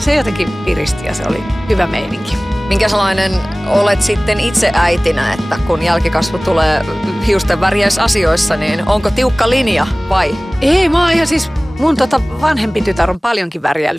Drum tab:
CC |----------------|----------------|----------------|----------------|
HH |x-x-x-x-x-x-x-x-|x-x-x-x-x-x-x-x-|x-x-x-x-x-x-x-x-|x-x-x-x-x-x-x-x-|
SD |----o-------o---|----o-------o---|----o-------o---|----o-------o---|
BD |o-----o-o-----o-|o-----o-o-o-----|o-----o-o-----o-|o-----o---o-----|

CC |----------------|----------------|x---------------|----------------|
HH |x-x-x-x-x-x-x-x-|x-x-x-x-x-x-----|--x-x-x-x-x-x-x-|x-x-x-x-x-x-x-x-|
SD |----o-------o---|----o-------o-oo|----o-------o---|----o-------o---|
BD |o-----o-o-----o-|o-----o-o-o-----|o-o---o-o-o-----|o-----o-------o-|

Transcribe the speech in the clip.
Se jotenkin piristi ja se oli hyvä meininki. Minkä sellainen olet sitten itse äitinä, että kun jälkikasvu tulee hiusten värjäisasioissa, niin onko tiukka linja vai? Ei, mä oon ihan siis, mun tota vanhempi tytär on paljonkin värjäily.